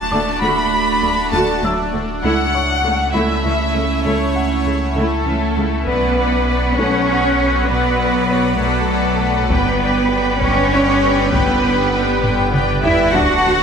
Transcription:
Already playing: D1 A3 D4 F#4 D5 A5 C#6
0.11 D2 D3 A3 D5 D6
0.40 D2 A3 F#4 B5
1.02 D2 D3 A3
1.31 D2 A3 F#4 A5
1.63 D2 F#3 D4 E5 E6
1.93 D2 D3 A3
2.22 C#2 A3 C#4 E4 E5 F#5
2.55 C#5 C#6
2.84 C#2 C#3 A3
3.13 C#2 A3 E4 E5 B5
3.44 C#2 E3 C#4
3.75 C#2 C#3 A3
4.04 C#2 A3 E4 C#5
4.36 F#5
4.66 C#2 C#3 A3
4.95 C#2 A3 E4 A4
5.26 C#2 E3 C#4
5.56 C#2 C#3 A3
5.87 B1 F#3 B3 F#4 B4 D5 F#5, taiko
6.17 B4 D5 F#5
6.47 B4 D5 F#5
6.76 B1 A3 C#4 A4 B4 C#5 F#5
7.07 B4 F#5
7.38 B4 F#5
7.68 B1 B3 B4 D5 F#5
7.99 B4 D5 F#5
8.29 B4 C#5 D5 F#5
8.59 B1 A3 A4 B4 D5 F#5
8.90 B4 D5 F#5
9.21 B4 D5 F#5
9.49 G1 D3 B3 G4 B4 D5 G5, taiko
9.80 B4 D5 G5
10.09 B4 D5 G5
10.41 G1 C#4 B4 C#5 D5 G5, taiko
10.71 C#4 B4 C#5 D5 G5
11.01 B4 D5 G5
11.30 G1 B3 D4 B4 G5, taiko
11.62 D4 B4 G5
11.92 D4 B4 G5
12.22 G1 D4 B4 G5, taiko low-mid
12.53 B4 D5 G5, taiko mid
12.82 E4 B4 D5 E5 G5, taiko low
13.12 D1 D2 D3 A3 D4 F#4 A4 F#5 A5, taiko
13.44 D2 F#4

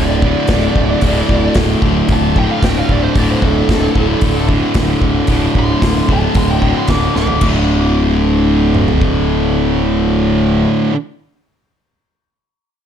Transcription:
Already playing: D1 D2 A2 D3 D5
0.22 A2 D3, kick
0.27 D2
0.48 D1 D2, kick, snare, open hi-hat
0.52 A2 D3
0.75 D1, kick
1.01 D1 D2 A2, kick, open hi-hat
1.07 D3
1.29 D1, kick
1.55 D1, kick, snare, open hi-hat
1.82 D1 D2 A2 D3, kick
2.08 D1, kick, open hi-hat
2.13 A5
2.35 D2 A2 D3 G5, kick
2.51 F5
2.62 D1 D2 A2 D3 G5, kick, snare, open hi-hat
2.79 F5
2.89 D1 D5, kick
3.03 C5
3.15 D1 D2 A2 D3 D5, kick, open hi-hat
3.30 C5
3.42 D1 A4, kick
3.68 D1, kick, snare, open hi-hat
3.95 D1 D2 A2 D3, kick
4.21 D1, kick, open hi-hat
4.48 D2 A2 D3, kick
4.74 D1 D2 A2, kick, snare, open hi-hat
4.78 D3
5.01 D1, kick
5.27 D1 D2 A2 D3, kick, open hi-hat
5.55 D1, kick
5.59 C6
5.82 D1, kick, snare, open hi-hat
6.09 D1 A2 D3, kick
6.13 D2 A5
6.35 D1 C6, kick, open hi-hat
6.50 G5
6.62 D2 A2 D3, kick
6.77 C6
6.88 D1 D2 A2 D6, kick, snare, open hi-hat
6.92 D3
7.16 D1 D6, snare
7.27 floor tom
7.41 D1 D2 A2, kick, crash
7.45 D3
8.75 mid tom
8.88 floor tom
9.02 kick

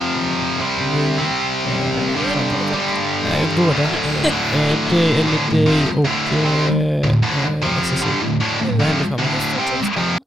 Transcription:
Already playing: F2 C3 F3
0.59 C3 G3 C4
1.18 C3 G3 C4
2.15 G2 D3 G3
2.74 G2 D3 G3
3.72 D2 A2 D3
4.30 D2 A2 D3
5.27 D2 A2 D3
5.47 D2 A2
5.66 F2 C3 F3
5.86 muted distorted electric guitar stroke
6.05 D2 A2 D3
6.45 C3 G3 C4
7.04 D2 A2
7.23 D2 A2 D3
7.43 muted distorted electric guitar stroke
7.62 F2 C3 F3
8.01 G2 D3 G3
8.21 D2 A2
8.40 D2 A2 D3
8.60 D2 A2
8.79 F2 C3 F3
8.99 muted distorted electric guitar stroke
9.18 D2 A2 D3
9.58 C3 G3 C4
9.97 F2 C3 F3

